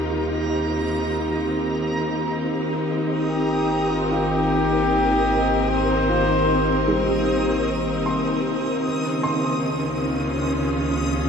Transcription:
Already playing: synth drone D#2 D#3 A#3, string section D#3 C4 D#4 F4 G4, felt piano G3 C6, synth texture A#5
2.50 synth drone G#1, synth texture D#6
3.13 string section A#4
3.30 flugelhorn G4
3.91 flugelhorn F4
4.11 felt piano F4, flugelhorn G4
5.31 felt piano D#4
5.69 flugelhorn C5
6.09 felt piano F4
6.88 felt piano G3
8.06 felt piano C6
8.84 synth drone C#2, string section C#3
8.88 string section C#4
9.23 felt piano C6
10.02 string section F4

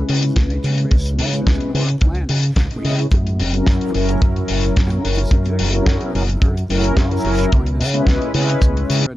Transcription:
Already playing: analog polysynth G#3 C#4 E4 B4
0.09 fingered electric bass C#3, open hi-hat
0.23 closed hi-hat
0.36 fingered electric bass C#2, kick, snare, closed hi-hat
0.50 closed hi-hat
0.64 fingered electric bass C#3, open hi-hat
0.78 closed hi-hat
0.91 fingered electric bass C#2, kick, closed hi-hat
1.06 closed hi-hat
1.19 fingered electric bass C#3, open hi-hat
1.32 analog polysynth G#3 C#4 E4 B4, closed hi-hat
1.47 fingered electric bass C#2, kick, snare, closed hi-hat
1.61 closed hi-hat
1.73 fingered electric bass C#3, analog polysynth G#3 C#4 E4 B4, open hi-hat
1.89 closed hi-hat
2.01 fingered electric bass C#2, kick, closed hi-hat
2.15 closed hi-hat
2.29 fingered electric bass C#3, open hi-hat
2.43 closed hi-hat
2.56 fingered electric bass C#2, kick, snare, closed hi-hat
2.71 analog polysynth G#3 C#4 E4 D#5, closed hi-hat
2.84 fingered electric bass C#3, open hi-hat
2.97 analog polysynth G#3 C#4 E4 B4, closed hi-hat
3.12 fingered electric bass F#2, kick, closed hi-hat
3.27 closed hi-hat
3.40 fingered electric bass F#1, open hi-hat
3.52 analog polysynth F#3 C#4 E4 A#4, closed hi-hat
3.67 fingered electric bass F#2, kick, snare, closed hi-hat
3.81 closed hi-hat
3.93 fingered electric bass F#1, analog polysynth F#3 C#4 E4 A#4, open hi-hat
4.09 closed hi-hat
4.22 fingered electric bass F#2, kick, closed hi-hat
4.36 closed hi-hat
4.48 fingered electric bass F#1, open hi-hat
4.63 closed hi-hat
4.76 fingered electric bass F#2, kick, snare, closed hi-hat
4.90 closed hi-hat
5.05 fingered electric bass F#1, open hi-hat
5.18 closed hi-hat
5.31 fingered electric bass F#2, kick, closed hi-hat
5.46 closed hi-hat
5.59 fingered electric bass F#1, open hi-hat
5.73 analog polysynth F#3 C#4 E4 A#4, closed hi-hat
5.86 fingered electric bass F#2, kick, snare, closed hi-hat
6.01 closed hi-hat
6.14 fingered electric bass F#1, analog polysynth F#3 C#4 E4 A#4, open hi-hat
6.29 closed hi-hat
6.42 fingered electric bass F#2, kick, closed hi-hat
6.57 closed hi-hat
6.69 fingered electric bass F#1, analog polysynth F#3 C#4 E4 A#4, open hi-hat
6.84 closed hi-hat
6.97 fingered electric bass F#2, kick, snare, closed hi-hat
7.11 analog polysynth F#3 C#4 E4 A#4, closed hi-hat
7.24 fingered electric bass F#1, open hi-hat
7.39 closed hi-hat
7.52 fingered electric bass C#2, kick, closed hi-hat
7.66 closed hi-hat
7.80 fingered electric bass C#3, open hi-hat
7.93 analog polysynth G#3 C#4 E4 B4, closed hi-hat
8.07 fingered electric bass C#2, kick, snare, closed hi-hat
8.22 closed hi-hat
8.33 fingered electric bass C#3, analog polysynth G#3 C#4 E4 B4, open hi-hat
8.50 closed hi-hat
8.62 fingered electric bass C#2, kick, closed hi-hat
8.77 closed hi-hat
8.90 fingered electric bass C#3, open hi-hat

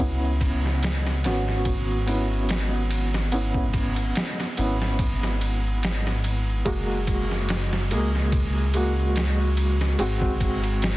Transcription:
0.00 detuned saw bass C#2, felt piano B3 C#4 E4
0.41 kick, ride
0.65 snare
0.83 snare, ride
1.07 snare
1.24 detuned saw bass G#1, felt piano B3 C#4 F#4, snare, ride
1.48 snare
1.65 kick, ride
2.06 felt piano B3 C#4 E4, ride
2.49 snare, ride
2.91 ride
3.14 snare
3.32 felt piano B3 C#4 E4, ride
3.54 kick
3.73 kick, ride
3.96 ride
4.15 snare, ride
4.40 snare
4.57 detuned saw bass G#1, felt piano B3 C#4 E4, ride
4.82 snare
4.99 kick, ride
5.23 snare
5.41 ride
5.83 snare, ride
6.07 snare
6.24 ride
6.65 detuned saw bass F#1, felt piano G#3 A#3 F#4, kick, ride
7.07 kick, ride
7.31 snare
7.49 snare, ride
7.73 snare
7.91 detuned saw bass C#2, felt piano G#3 A#3 G#4, ride
8.15 snare
8.32 kick, ride
8.74 felt piano G#3 A#3 F#4, ride
9.16 snare, ride
9.57 ride
9.81 snare
9.98 detuned saw bass G#1, felt piano G#3 C4 F#4, ride
10.21 kick
10.41 kick, ride
10.63 ride
10.82 snare, ride

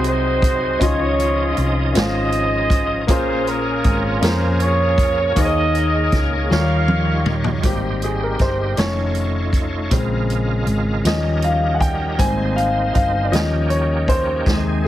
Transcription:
Already playing: fingered electric bass C2, grand piano C3 C4 F#4 G#4 D#5, tonewheel organ F#3 C4 D#4 G#4
0.04 horn section D#4 F#4 C5, closed hi-hat
0.42 kick, closed hi-hat
0.80 fingered electric bass C#2, grand piano D#3 C#4 F4 D#5 C6, tonewheel organ F3 C#4 D#4 D#5, horn section G#4 C#5, kick, closed hi-hat
0.84 horn section F4
1.20 closed hi-hat
1.57 fingered electric bass C2, closed hi-hat
1.93 fingered electric bass G#1, grand piano C#4 F4 C5 F5, horn section G#4 C5 D#5, snare, closed hi-hat
2.32 closed hi-hat
2.70 kick, closed hi-hat
3.07 fingered electric bass A#1, grand piano A#2 A#3 C#4 G#4 C5, tonewheel organ A#3 C#4 G#4 A#4, horn section F4 C5, kick, closed hi-hat
3.11 horn section G#4
3.47 horn section C#4 F4 A#4, closed hi-hat
3.84 fingered electric bass G#1, kick, closed hi-hat
4.20 fingered electric bass F2, grand piano A#3 C#4 G#4 A#4, closed hi-hat
4.24 horn section C5, snare
4.60 horn section F4 G#4 C#5, closed hi-hat
4.98 kick, closed hi-hat
5.35 fingered electric bass D#2, grand piano D#3 A#3 D#4 G#4 C5, tonewheel organ A#3 D#4 G#4 C#5, horn section G#4 A#4 D#5, kick, closed hi-hat
5.45 grand piano C#5
5.75 closed hi-hat
6.12 fingered electric bass C#2, kick, snare, closed hi-hat
6.49 fingered electric bass D#2, grand piano D#3 G3 D#4 F4 C#5, tonewheel organ G3 D#4 F4 C5, horn section A#4 C#5 F5, snare
6.57 tonewheel organ C#5
6.88 high tom
7.26 mid tom
7.44 floor tom
7.63 fingered electric bass G#1, grand piano G3 A#3 C4 G4, tonewheel organ G3 D#4 G4 B4, kick, closed hi-hat
7.71 tonewheel organ C5
8.02 grand piano G#4, closed hi-hat
8.23 grand piano A#4
8.39 fingered electric bass G1, grand piano C5, kick, snare, closed hi-hat
8.77 fingered electric bass F1, grand piano D#3 A3 C#4 C#5, tonewheel organ A3 D#4 F4 C#5, snare, closed hi-hat
9.15 closed hi-hat
9.53 kick, closed hi-hat
9.91 fingered electric bass A#1, grand piano C#3 G#3 C4, tonewheel organ G#3 C4 F4 A#4, kick, closed hi-hat
9.98 tonewheel organ C#3
10.30 closed hi-hat
10.66 fingered electric bass G#1, closed hi-hat
11.05 fingered electric bass D#2, grand piano F3 G3 C#4 D#5, tonewheel organ G3 C#4 D#4 A#4, snare, closed hi-hat
11.42 grand piano F5, closed hi-hat
11.75 grand piano F#5
11.81 grand piano G5, kick, closed hi-hat
12.18 fingered electric bass G#1, tonewheel organ D#3 C4 D#4 C5, grand piano G3 A#3 C4 G#5, kick, closed hi-hat
12.56 grand piano F5, closed hi-hat
12.94 fingered electric bass G1, grand piano F5, kick, closed hi-hat
13.25 grand piano D5
13.31 fingered electric bass D#2, tonewheel organ D#3 A#3 C#4 G4, grand piano F3 G3 C#4 D#5, snare, closed hi-hat
13.70 grand piano C#5, closed hi-hat
14.08 grand piano C5, kick, closed hi-hat
14.46 fingered electric bass D#2, grand piano C3 D#3 G#3, tonewheel organ C3 D#3 G#3 G#4, kick, snare

